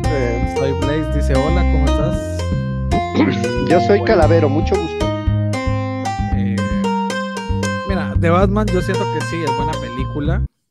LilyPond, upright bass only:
\new Staff \with { instrumentName = "Upright bass" } { \clef bass \time 4/4 \key g \phrygian \tempo 4 = 115 bes,,8. f,8. bes,,8 c,8 r16 c,4 c,16 | f,8. c,8. f,8 g,8 r16 g,4 g,16 | aes,8. ees,8. aes,8 aes,8 r16 aes,4 aes,16 | g,8. g4. g,8 r16 g,8 g,8 |
bes,,8. bes,4. bes,,8 r16 bes,,8 c,8 | }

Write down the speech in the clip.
Soy Blaze, dice hola, ¿cómo estás? Yo soy Calavero, mucho gusto. Eh, mira, de Batman yo siento que sí, es buena película,